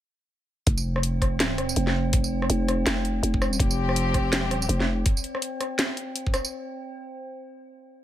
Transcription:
0.67 F1 C4, kick, closed hi-hat
0.78 tambourine
0.96 cross-stick
1.03 closed hi-hat
1.22 kick, cross-stick, closed hi-hat
1.40 snare, closed hi-hat
1.58 cross-stick, closed hi-hat
1.69 tambourine
1.76 F1, closed hi-hat
1.87 snare
2.13 kick, closed hi-hat
2.24 tambourine
2.42 cross-stick
2.50 F1, closed hi-hat
2.68 cross-stick, closed hi-hat
2.86 F1, snare, closed hi-hat
3.05 closed hi-hat
3.23 F1, closed hi-hat
3.34 kick
3.42 cross-stick, tambourine
3.53 tambourine
3.59 F1 F3 C4 G4, kick, closed hi-hat
3.71 tambourine
3.89 cross-stick
3.96 closed hi-hat
4.14 kick, cross-stick, closed hi-hat
4.33 E1, snare, closed hi-hat
4.51 cross-stick, closed hi-hat
4.58 D#1
4.62 tambourine
4.69 F1, closed hi-hat
4.80 snare
5.06 kick, closed hi-hat
5.17 tambourine
5.24 closed hi-hat
5.35 cross-stick
5.42 closed hi-hat
5.61 cross-stick, closed hi-hat
5.79 snare, closed hi-hat
5.97 closed hi-hat
6.16 closed hi-hat
6.27 kick
6.34 cross-stick, closed hi-hat, tambourine
6.45 tambourine

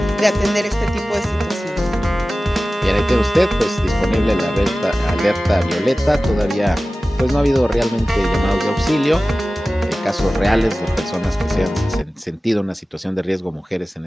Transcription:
Already playing: G#1 D#3 G#3 A#3 C4 F#4
0.09 muted clean electric guitar stroke, closed hi-hat, shaker
0.18 C4, closed hi-hat, tambourine, shaker
0.35 F#1, kick, closed hi-hat, shaker
0.45 G#3 A#3, snare, closed hi-hat, tambourine, shaker
0.62 closed hi-hat, shaker
0.71 G#1 A#3, muted clean electric guitar stroke, open hi-hat, shaker
0.88 A#3, kick, closed hi-hat, shaker
0.97 G#3, closed hi-hat, tambourine, shaker
1.14 D#2, closed hi-hat, shaker
1.24 D#2 G#3, muted clean electric guitar stroke, kick, closed hi-hat, tambourine
1.40 A#3, closed hi-hat, shaker
1.50 F#3 G#3, snare, closed hi-hat, tambourine, shaker
1.67 closed hi-hat, shaker
1.76 F1 D#3 F3 G#3 C4 F4, muted clean electric guitar stroke, open hi-hat, tambourine, shaker
1.93 F#1 A#3, closed hi-hat, shaker
2.03 F1 F3, kick, closed hi-hat, tambourine, shaker
2.19 muted clean electric guitar stroke, closed hi-hat, shaker
2.29 G#3 C4, closed hi-hat, tambourine, shaker
2.46 F1, kick, closed hi-hat, shaker
2.56 A#3, snare, closed hi-hat, tambourine, shaker
2.72 closed hi-hat, shaker
2.82 G#1, muted clean electric guitar stroke, kick, open hi-hat, shaker
2.99 A#3, kick, closed hi-hat, shaker
3.08 C2 G#3, closed hi-hat, tambourine, shaker
3.25 closed hi-hat, shaker
3.35 muted clean electric guitar stroke, kick, snare, closed hi-hat, tambourine
3.51 F1 A#3, closed hi-hat, shaker
3.60 G#3, snare, closed hi-hat, tambourine, shaker
3.77 G#1, kick, closed hi-hat, shaker
3.87 F#1 D#3 F3 G#3 A#3 C4 F4, muted clean electric guitar stroke, kick, open hi-hat, tambourine, shaker
4.04 G#1 A#3, closed hi-hat, shaker
4.13 A#1 C#3 G#3 A#3 C4 F4 G#4 C5 C6, kick, closed hi-hat, tambourine, shaker
4.30 muted clean electric guitar stroke, closed hi-hat, shaker
4.39 C#4, closed hi-hat, tambourine, shaker
4.56 G#1, kick, closed hi-hat, shaker
4.66 G#3 A#3, snare, closed hi-hat, tambourine, shaker
4.83 closed hi-hat, shaker
4.92 A#1, muted clean electric guitar stroke, open hi-hat, shaker
5.09 A#3, kick, closed hi-hat, shaker
5.18 F3 G#3, closed hi-hat, tambourine, shaker
5.35 F2, closed hi-hat, shaker
5.45 F2, muted clean electric guitar stroke, kick, closed hi-hat, tambourine
5.61 A#3, closed hi-hat, shaker
5.71 D#3 G#3, snare, closed hi-hat, tambourine, shaker
5.88 closed hi-hat, shaker
5.98 C#2 C#3, muted clean electric guitar stroke, open hi-hat, tambourine, shaker
6.14 F1 A#3, closed hi-hat, shaker
6.24 F#1 D#3 F#3 G#3 A3 C#4 F#4 D#5 A#5, kick, closed hi-hat, tambourine, shaker
6.31 A#3
6.40 muted clean electric guitar stroke, closed hi-hat, shaker
6.50 C#4, closed hi-hat, tambourine, shaker
6.67 F#1, kick, closed hi-hat, shaker
6.76 A#3, snare, closed hi-hat, tambourine, shaker
6.93 closed hi-hat, shaker
7.03 G#1, muted clean electric guitar stroke, kick, open hi-hat, shaker
7.19 A#3, kick, closed hi-hat, shaker
7.29 A#1 G#3, closed hi-hat, tambourine, shaker
7.46 closed hi-hat, shaker
7.56 muted clean electric guitar stroke, kick, closed hi-hat, tambourine
7.72 F1 A#3, closed hi-hat, shaker
7.81 G#3, snare, closed hi-hat, tambourine, shaker
7.98 F#1, kick, closed hi-hat, shaker
8.08 F1 A#3, muted clean electric guitar stroke, kick, open hi-hat, tambourine, shaker
8.24 F#1 A#3, closed hi-hat, shaker
8.34 G#1 D#3 G#3 A#3 C4 F#4 C5, kick, closed hi-hat, tambourine, shaker
8.51 muted clean electric guitar stroke, closed hi-hat, shaker
8.61 C4, closed hi-hat, tambourine, shaker
8.77 F#1, kick, closed hi-hat, shaker
8.87 G#3 A#3, snare, closed hi-hat, tambourine, shaker
9.03 closed hi-hat, shaker
9.13 G#1 G#3, muted clean electric guitar stroke, open hi-hat, shaker
9.29 A#3, kick, closed hi-hat, shaker
9.39 G#3, closed hi-hat, tambourine, shaker
9.56 D#2, closed hi-hat, shaker
9.66 D#2 F#3, muted clean electric guitar stroke, kick, closed hi-hat, tambourine
9.82 A#3, closed hi-hat, shaker
9.92 F3 G#3, snare, closed hi-hat, tambourine, shaker
10.08 closed hi-hat, shaker
10.18 F1 D#3 F3 G#3 C4 F4 D#5 G#5, muted clean electric guitar stroke, open hi-hat, tambourine, shaker
10.35 F#1 A#3, closed hi-hat, shaker
10.45 F1 D#3 F3, kick, closed hi-hat, tambourine, shaker
10.61 muted clean electric guitar stroke, closed hi-hat, shaker
10.71 F#3 C4, closed hi-hat, tambourine, shaker
10.87 F1, kick, closed hi-hat, shaker
10.97 G#3 A#3, snare, closed hi-hat, tambourine, shaker
11.14 closed hi-hat, shaker
11.24 G#1, muted clean electric guitar stroke, kick, open hi-hat, shaker
11.40 A#3, kick, closed hi-hat, shaker
11.50 G#1 D#3 G#3 A#3 C4 F4 F#4 C5 A#5, closed hi-hat, tambourine, shaker
11.59 F#4
11.66 closed hi-hat, shaker
11.76 G#2, muted clean electric guitar stroke, kick, snare, closed hi-hat, tambourine
11.93 G#1 A#3, closed hi-hat, shaker

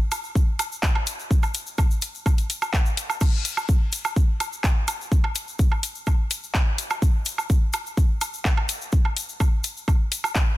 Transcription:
0.12 closed hi-hat, low woodblock, shaker
0.24 shaker
0.35 kick, shaker
0.59 closed hi-hat, low woodblock, shaker
0.72 shaker
0.83 kick, clap, shaker
0.95 low woodblock
1.07 closed hi-hat, shaker
1.19 shaker
1.31 kick, shaker
1.43 low woodblock, shaker
1.54 closed hi-hat, shaker
1.66 shaker
1.78 kick, low woodblock, shaker
1.91 shaker
2.02 closed hi-hat, shaker
2.15 shaker
2.26 kick, low woodblock, shaker
2.38 closed hi-hat, shaker
2.50 closed hi-hat, shaker
2.62 low woodblock, shaker
2.74 kick, clap, shaker
2.86 shaker
2.97 closed hi-hat, shaker
3.10 low woodblock, shaker
3.21 kick, crash, low woodblock, shaker
3.45 closed hi-hat, shaker
3.57 low woodblock, shaker
3.69 kick, shaker
3.92 closed hi-hat, shaker
4.05 low woodblock, shaker
4.16 kick, shaker
4.40 closed hi-hat, low woodblock, shaker
4.53 shaker
4.64 kick, clap, shaker
4.88 closed hi-hat, low woodblock, shaker
5.01 shaker
5.12 kick, shaker
5.24 low woodblock
5.35 closed hi-hat, shaker
5.48 shaker
5.59 kick, shaker
5.72 low woodblock
5.83 closed hi-hat, shaker
5.95 shaker
6.07 kick, low woodblock, shaker
6.31 closed hi-hat, shaker
6.44 shaker
6.54 kick, clap, low woodblock, shaker
6.78 closed hi-hat, shaker
6.90 low woodblock, shaker
7.02 kick, shaker
7.25 closed hi-hat, shaker
7.38 low woodblock, shaker
7.50 kick, shaker
7.73 closed hi-hat, low woodblock, shaker
7.86 shaker
7.97 kick, shaker
8.21 closed hi-hat, low woodblock, shaker
8.34 shaker
8.45 kick, clap, shaker
8.57 low woodblock
8.69 closed hi-hat, shaker
8.81 shaker
8.92 kick, shaker
9.05 low woodblock
9.17 closed hi-hat, shaker
9.29 shaker
9.40 kick, low woodblock, shaker
9.64 closed hi-hat, shaker
9.77 shaker
9.88 kick, low woodblock, shaker
10.12 closed hi-hat, shaker
10.24 low woodblock, shaker
10.35 kick, clap, shaker

